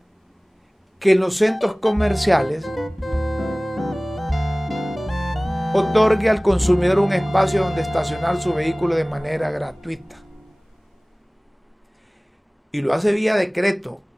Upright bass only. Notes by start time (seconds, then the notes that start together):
1.96 D2
2.86 E2
2.98 D#2
3.12 D2
4.29 D2
5.06 C2
5.45 D2
6.36 E2
6.49 C2
6.62 D2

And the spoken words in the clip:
que los centros comerciales otorgue al consumidor un espacio donde estacionar su vehículo de manera gratuita. Y lo hace vía decreto.